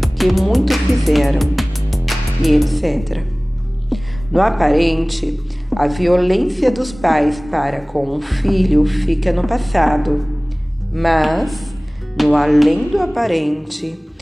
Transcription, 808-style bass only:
X:1
M:4/4
L:1/8
Q:"Swing 16ths" 1/4=174
K:Fblyd
V:1 name="808-style bass" clef=bass
=E,,,2 =B,,,3 ^G,,,3- | ^G,,,3 =E,,,2 E,,,2 E,,, | z8 | z8 |
z8 | z8 | F,,,8- | F,,,8- |
F,,,8- | F,,,4 z4 |]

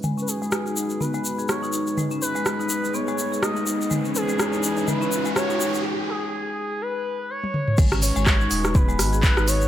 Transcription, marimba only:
X:1
M:4/4
L:1/16
Q:"Swing 16ths" 1/4=124
K:G#m
V:1 name="Marimba"
G, C z G, z D D z B, G, z G z D D z | G, C z G, z D D z B, G, z G z D D z | G, C z G, z D D z G, C z G, z D D z | z16 |
G, C z G, z D D z B, G, z G z D D z |]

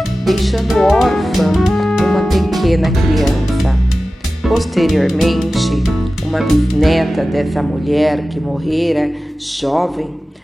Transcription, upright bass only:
X:1
M:3/4
L:1/8
Q:"Swing" 1/4=186
K:E
V:1 name="Upright bass" clef=bass
B,,,2 =C,,2 =D,,2 | E,,2 F,,2 G,,2 | E,, z D,, z B,,,2 | F,,,2 G,,,2 B,,,2 |
F,, z D,,2 E,,2 | F,,2 C,,2 B,,,2 | F,,,2 G,,,2 B,,,2 | E,,6- |
E,,6 |]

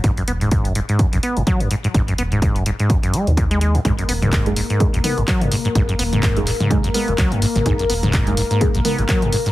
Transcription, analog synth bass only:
X:1
M:4/4
L:1/16
Q:"Swing 16ths" 1/4=126
K:G#m
V:1 name="Analog synth bass" clef=bass
G,,, z D,,,4 z3 B,,, z G,,, z4 | G,,, z D,,,4 z4 z D,,4 z | G,,, z D,,,4 z3 B,,, z G,,, z4 | G,,, z D,,,4 z4 z D,,, C,, G,,, z G,,, |
G,,, z D,,,4 z3 B,,, z G,,, z4 |]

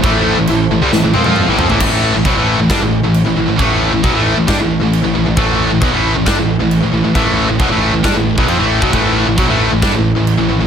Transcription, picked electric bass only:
X:1
M:4/4
L:1/16
Q:1/4=135
K:Am
V:1 name="Picked electric bass" clef=bass
A,,,3 A,,, A,,,2 A,,, C,, A,,, A,,, F,, F,,2 A,,, F,, A,,, | A,,,3 A,,, B,,, A,,,2 A,,, G,, A,,,2 A,,,2 A,,, A,,, A,,, | A,,,3 A,,, B,,, A,,,2 A,,, G,, A,,,2 A,,,2 A,,, A,,, A,,, | A,,,3 A,,, B,,, A,,,2 A,,, G,, A,,,2 A,,,2 A,,, A,,, A,,, |
A,,,3 A,,, B,,, A,,,2 A,,, G,, A,,,2 B,,, F,, A,,,2 B,,, | A,,,3 A,,, B,,, A,,,2 A,,, G,, A,,,2 A,,,2 A,,, A,,, A,,, |]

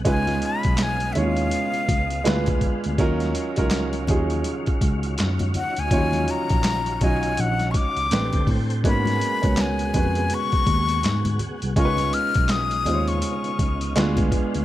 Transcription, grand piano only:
X:1
M:4/4
L:1/16
Q:"Swing 16ths" 1/4=82
K:D#m
V:1 name="Grand piano"
[G,CDEB]4- [G,CDEB] z [G,CD=E^Ec]6 [_A,B,=D=E=FB]3 z | [F,CDEA]2 z [F,CDEA]2 z [E,F,CDEG]6 z4 | [E,F,CDEc]4- [E,F,CDEc] z [F,CDEd]6 [=A,=C=D=GB]3 z | [G,A,B,CF]2 z [G,B,CFc]2 z [G,B,CFB]6 z4 |
[G,CDEAB]4- [G,CDEAB] z [G,CDE^Bc]6 [_A,=B,=D=F=B]3 z |]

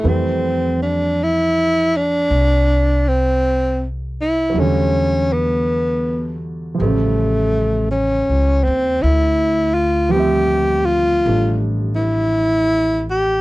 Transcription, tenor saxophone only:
X:1
M:4/4
L:1/16
Q:"Swing" 1/4=54
K:F
V:1 name="Tenor saxophone"
C2 D2 E2 D4 C3 z E2 | _D2 =B,4 z2 A,4 ^C2 ^B,2 | E2 F2 G2 F3 z E4 G2 |]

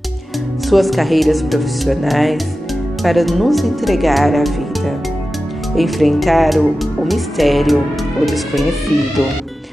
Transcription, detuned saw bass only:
X:1
M:4/4
L:1/16
Q:1/4=102
K:Bdor
V:1 name="Detuned saw bass" clef=bass
B,,, z B,,2 B,,, z B,, z B,,,2 B,, B,, B,,, z B,, z | F,, z F,,,2 F,, z F,,, z F,, z F,,, F,,, F,, z F,,, z | F,, z F,,,2 F,, z F,,, z F,,2 F,,, F,,, F,, z F,,, z | E,, z E,,,2 E,, z E,,, z E,, z E,,, E,,, z4 |]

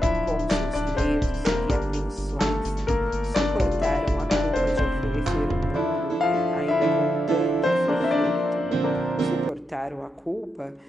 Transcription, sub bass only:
X:1
M:4/4
L:1/8
Q:1/4=126
K:Dm
V:1 name="Sub bass" clef=bass
D,,, D,,, D,,, D,,, D,,, D,,, E,,, G,,,- | G,,, G,,, G,,, G,,, G,,, G,,, G,,, F,,,- | F,,, F,,, F,,, F,,, F,,, F,,, F,,, _D,,, | z8 |
z8 |]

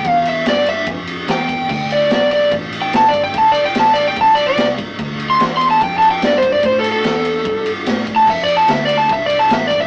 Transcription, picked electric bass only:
X:1
M:4/4
L:1/8
Q:1/4=146
K:Ddor
V:1 name="Picked electric bass" clef=bass
E,,2 G,,2 F,,2 E,,2 | D,,2 B,,,2 A,,,2 G,,,2 | F,,,2 A,,,2 B,,,2 C,, z | D,,2 E,,2 F,,2 G,,2 |
A,,2 E,,2 G,,2 A,,2 | F,,2 D,,2 C,,2 A,,,2 |]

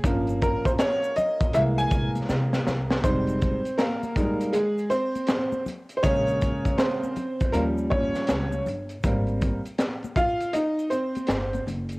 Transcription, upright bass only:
X:1
M:4/4
L:1/16
Q:"Swing 16ths" 1/4=80
K:Fm
V:1 name="Upright bass" clef=bass
G,,,3 z4 z C,,2 C,,2 C,2 C,,2 | F,,,3 z12 z | B,,,3 z4 z E,,4 D,,2 G,,,2 | A,,,3 z8 z G,,,2 _G,,,2 |]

